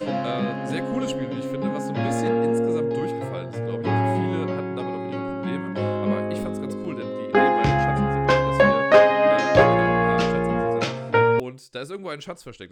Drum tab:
HH |------|------|------|------|
SD |------|------|------|------|
BD |------|------|------|------|

HH |x-x-x-|x-x-x-|
SD |--r-r-|--r-r-|
BD |o-----|o-----|